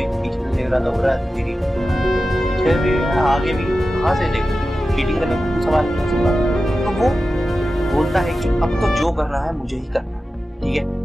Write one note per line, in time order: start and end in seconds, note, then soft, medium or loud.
1.76 2.63 G1 soft
1.76 2.67 C5 medium
2.65 5.21 D3 soft
2.65 5.21 A#3 soft
2.65 5.21 D4 soft
2.65 3.54 A#4 soft
3.52 4.83 A4 soft
4.82 5.25 G4 medium
5.25 6.09 G1 soft
5.25 6.56 F4 soft
6.11 8.69 F3 soft
6.11 8.69 A#3 soft
6.11 8.69 C4 soft
6.11 8.69 D4 soft
6.55 6.99 G4 soft
6.98 8.72 F4 medium
8.72 9.03 A1 soft
8.72 9.03 D5 medium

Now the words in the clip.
टीचर देख रहा रहा है टीचर भी है, आगे भी, कहाँ से देखो? चीटिंग करने का कोई सवाल नहीं हो सकता। तो वो बोलता है कि अब तो जो करना है मुझे ही करना है, ठीक है?